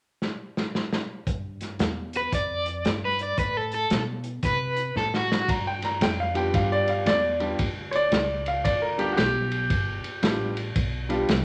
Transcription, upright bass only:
1.27 1.78 G2 medium
1.79 2.31 E2 medium
2.32 2.84 F2 medium
2.85 3.36 G2 medium
3.38 3.89 A2 medium
3.91 4.42 B2 medium
4.43 4.94 C3 medium
4.96 5.47 A2 medium
5.48 6.00 G2 medium
6.01 6.52 F2 medium
6.54 7.05 G2 medium
7.06 7.57 E2 medium
7.59 8.11 D2 medium
8.12 8.63 C#2 medium
8.65 9.16 D2 medium
9.18 9.69 B1 medium
9.70 10.02 G1 medium
10.04 muted upright bass stroke soft
10.23 10.74 A1 loud
10.76 11.27 B1 medium
11.29 11.44 C2 loud

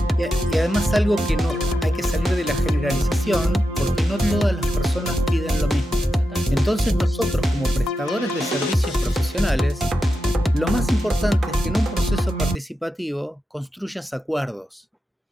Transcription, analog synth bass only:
0.31 0.38 F1 medium
0.42 0.49 F1 medium
0.74 0.81 F1 medium
0.85 0.92 F1 medium
1.18 1.24 F2 medium
1.28 1.35 D#1 medium
1.61 1.67 F1 medium
1.71 1.78 C2 medium
2.04 2.11 F1 loud
2.15 2.21 F1 medium
2.47 2.54 D#1 loud
2.58 2.65 F1 medium
2.90 2.97 F1 loud
3.01 3.08 F1 medium
3.33 3.40 G#1 medium
3.44 3.51 G#1 medium
3.76 3.83 F1 medium
3.87 3.94 F1 medium
4.20 4.26 F1 medium
4.30 4.37 F1 medium
4.63 4.70 D#1 medium
4.74 4.80 D#1 medium
5.06 5.13 F1 medium
5.17 5.24 F1 medium
5.49 5.56 F1 medium
5.60 5.67 F1 medium
5.92 5.99 D#1 medium
6.03 6.10 F1 medium
6.35 6.42 F1 medium
6.46 6.53 F1 medium
6.79 6.85 G#1 medium
6.89 6.96 G#1 medium
7.22 7.29 F1 medium
7.33 7.39 F1 medium
7.65 7.72 F1 medium
7.76 7.83 F1 medium
8.94 9.01 F1 loud
9.05 9.12 F1 medium
9.38 9.44 D#1 loud
9.48 9.55 F1 medium
9.81 9.88 F1 medium
9.92 9.98 F1 medium
10.24 10.31 G#1 medium
10.35 10.42 G#1 medium
10.67 10.74 F1 medium
10.78 10.85 F1 medium
11.10 11.17 F1 medium
11.21 11.28 F1 medium
11.53 11.60 D#1 medium
11.64 11.71 D#1 medium
11.97 12.03 F1 medium
12.07 12.14 F1 medium
12.40 12.47 F1 medium
12.51 12.55 F1 medium

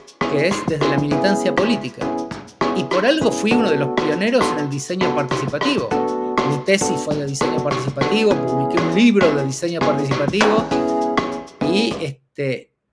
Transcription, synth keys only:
0.21 0.41 B3 medium
0.21 0.41 C#4 medium
0.21 0.42 E4 medium
0.21 0.42 G#4 medium
0.81 1.01 B3 medium
0.81 1.01 C#4 medium
0.81 1.02 E4 medium
0.81 1.02 G#4 medium
1.11 1.54 B3 medium
1.11 1.54 C#4 medium
1.11 1.54 E4 medium
1.11 1.54 G#4 loud
1.58 1.76 B3 medium
1.58 1.76 C#4 medium
1.58 1.76 E4 medium
1.58 1.76 G#4 medium
2.01 2.22 B3 medium
2.01 2.22 C#4 medium
2.01 2.22 E4 medium
2.01 2.22 G#4 medium
2.61 2.81 B3 medium
2.61 2.81 C#4 medium
2.61 2.82 E4 medium
2.61 2.82 G#4 medium
3.21 3.42 B3 medium
3.21 3.42 C#4 medium
3.21 3.42 E4 medium
3.21 3.42 G#4 medium
3.51 3.94 B3 medium
3.51 3.94 D4 medium
3.51 3.94 F#4 medium
3.51 3.94 A4 loud
3.98 4.16 B3 medium
3.98 4.16 D4 medium
3.98 4.16 F#4 medium
3.98 4.16 A4 medium
4.41 4.61 B3 medium
4.41 4.61 D4 medium
4.41 4.62 F#4 medium
4.41 4.62 A4 medium
5.01 5.21 B3 medium
5.01 5.21 D4 medium
5.01 5.21 F#4 medium
5.01 5.22 A4 medium
5.91 6.34 B3 medium
5.91 6.34 D4 medium
5.91 6.34 F#4 medium
5.91 6.34 A4 loud
6.37 6.56 B3 medium
6.37 6.56 D4 medium
6.37 6.56 F#4 medium
6.37 6.56 A4 medium
6.81 7.01 B3 medium
6.81 7.01 D4 medium
6.81 7.02 F#4 medium
6.81 7.02 A4 medium
7.41 7.61 B3 medium
7.41 7.61 D4 medium
7.41 7.62 F#4 medium
7.41 7.62 A4 medium
8.01 8.21 B3 medium
8.01 8.21 D4 medium
8.01 8.21 F#4 medium
8.01 8.22 A4 medium
8.30 8.73 B3 medium
8.30 8.73 C#4 medium
8.30 8.74 E4 medium
8.30 8.74 G#4 loud
8.77 8.96 B3 medium
8.77 8.96 C#4 medium
8.77 8.96 E4 medium
8.77 8.96 G#4 medium
9.21 9.41 B3 medium
9.21 9.41 C#4 medium
9.21 9.41 E4 medium
9.21 9.42 G#4 medium
9.81 10.01 B3 medium
9.81 10.01 C#4 medium
9.81 10.02 E4 medium
9.81 10.02 G#4 medium
10.41 10.61 B3 medium
10.41 10.61 C#4 medium
10.41 10.62 E4 medium
10.41 10.62 G#4 medium
10.71 11.14 B3 medium
10.71 11.14 C#4 medium
10.71 11.14 E4 medium
10.71 11.14 G#4 loud
11.17 11.36 B3 medium
11.17 11.36 C#4 medium
11.17 11.36 E4 medium
11.17 11.36 G#4 medium
11.61 11.81 B3 medium
11.61 11.81 C#4 medium
11.61 11.82 E4 medium
11.61 11.82 G#4 medium

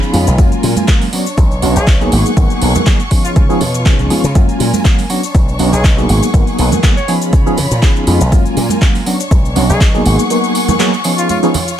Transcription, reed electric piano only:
0.00 0.11 F3 medium
0.00 0.11 B3 medium
0.00 0.11 C#4 medium
0.00 0.11 D#4 medium
0.00 0.11 G#4 loud
0.13 0.26 F3 medium
0.13 0.26 B3 medium
0.13 0.26 C#4 medium
0.13 0.26 D#4 medium
0.13 0.27 G#4 medium
0.38 0.85 F#3 loud
0.38 0.85 G#3 medium
0.38 0.85 A#3 medium
0.38 0.85 C#4 medium
0.38 0.85 F4 loud
0.88 1.07 F#3 medium
0.88 1.07 G#3 medium
0.88 1.07 A#3 medium
0.88 1.07 C#4 medium
0.88 1.08 F4 loud
1.13 1.25 F#3 medium
1.13 1.26 B3 medium
1.13 1.26 C#4 medium
1.13 1.26 D4 medium
1.13 1.26 F#4 medium
1.62 1.75 F#3 medium
1.62 1.75 B3 medium
1.62 1.75 C#4 medium
1.62 1.75 D4 medium
1.62 1.76 F#4 loud
2.00 2.34 F#3 loud
2.00 2.34 A#3 medium
2.00 2.34 B3 medium
2.00 2.34 D#4 medium
2.00 2.34 G#4 loud
2.36 2.84 F#3 medium
2.36 2.84 A#3 medium
2.36 2.84 B3 medium
2.36 2.84 D#4 medium
2.36 2.84 A#4 medium
2.86 2.99 F#3 medium
2.86 2.99 A#3 medium
2.86 2.99 B3 medium
2.86 2.99 D#4 medium
2.86 2.99 G#4 loud
3.11 3.46 F3 medium
3.11 3.46 B3 medium
3.11 3.46 C#4 medium
3.11 3.46 D#4 medium
3.11 3.47 G#4 loud
3.49 3.60 F3 loud
3.49 3.60 B3 loud
3.49 3.60 C#4 medium
3.49 3.60 D#4 medium
3.49 3.60 G#4 loud
3.85 4.08 F3 loud
3.85 4.08 B3 medium
3.85 4.08 C#4 medium
3.85 4.08 D#4 medium
3.85 4.08 G#4 loud
4.10 4.23 F3 medium
4.10 4.23 B3 medium
4.10 4.23 C#4 medium
4.10 4.23 D#4 medium
4.10 4.23 G#4 medium
4.35 4.82 F#3 loud
4.35 4.82 G#3 medium
4.35 4.82 A#3 medium
4.35 4.82 C#4 medium
4.35 4.82 F4 loud
4.84 5.04 F#3 medium
4.84 5.04 G#3 medium
4.84 5.04 A#3 medium
4.84 5.04 C#4 medium
4.84 5.04 F4 medium
5.09 5.22 F#3 medium
5.09 5.22 B3 medium
5.09 5.22 C#4 medium
5.09 5.22 D4 medium
5.09 5.23 F#4 loud
5.59 5.72 F#3 loud
5.59 5.72 B3 medium
5.59 5.72 C#4 medium
5.59 5.72 D4 medium
5.59 5.72 F#4 loud
5.97 6.31 F#3 loud
5.97 6.31 A#3 medium
5.97 6.31 B3 medium
5.97 6.31 D#4 medium
5.97 6.31 G#4 loud
6.33 6.80 F#3 medium
6.33 6.80 A#3 medium
6.33 6.81 B3 medium
6.33 6.81 D#4 medium
6.33 6.81 A#4 medium
6.83 6.96 F#3 loud
6.83 6.96 A#3 medium
6.83 6.96 B3 medium
6.83 6.96 D#4 medium
6.83 6.96 G#4 loud
7.08 7.43 F3 loud
7.08 7.43 B3 medium
7.08 7.43 C#4 medium
7.08 7.43 D#4 medium
7.08 7.43 G#4 loud
7.46 7.57 F3 loud
7.46 7.57 B3 medium
7.46 7.57 C#4 loud
7.46 7.57 D#4 medium
7.46 7.57 G#4 loud
7.82 8.04 F3 medium
7.82 8.04 B3 medium
7.82 8.05 C#4 medium
7.82 8.05 D#4 medium
7.82 8.05 G#4 loud
8.07 8.20 F3 medium
8.07 8.20 B3 medium
8.07 8.20 C#4 medium
8.07 8.20 D#4 medium
8.07 8.20 G#4 medium
8.32 8.79 F#3 loud
8.32 8.79 G#3 medium
8.32 8.79 A#3 medium
8.32 8.79 C#4 medium
8.32 8.79 F4 loud
8.81 9.01 F#3 medium
8.81 9.01 G#3 medium
8.81 9.01 A#3 medium
8.81 9.01 C#4 medium
8.81 9.01 F4 medium
9.06 9.19 F#3 medium
9.06 9.19 B3 medium
9.06 9.19 C#4 medium
9.06 9.19 D4 medium
9.06 9.19 F#4 loud
9.56 9.68 F#3 loud
9.56 9.69 B3 medium
9.56 9.69 C#4 medium
9.56 9.69 D4 medium
9.56 9.69 F#4 loud
9.94 10.27 F#3 loud
9.94 10.28 A#3 loud
9.94 10.28 B3 medium
9.94 10.28 D#4 medium
9.94 10.28 G#4 loud
10.30 10.77 F#3 medium
10.30 10.77 A#3 medium
10.30 10.77 B3 medium
10.30 10.77 D#4 medium
10.30 10.78 A#4 medium
10.79 10.92 F#3 loud
10.79 10.92 A#3 medium
10.79 10.93 B3 medium
10.79 10.93 D#4 medium
10.79 10.93 G#4 loud
11.04 11.40 F3 medium
11.04 11.40 B3 medium
11.04 11.40 C#4 medium
11.04 11.40 D#4 medium
11.04 11.40 G#4 loud
11.43 11.54 F3 loud
11.43 11.54 B3 loud
11.43 11.54 C#4 loud
11.43 11.54 D#4 loud
11.43 11.54 G#4 loud

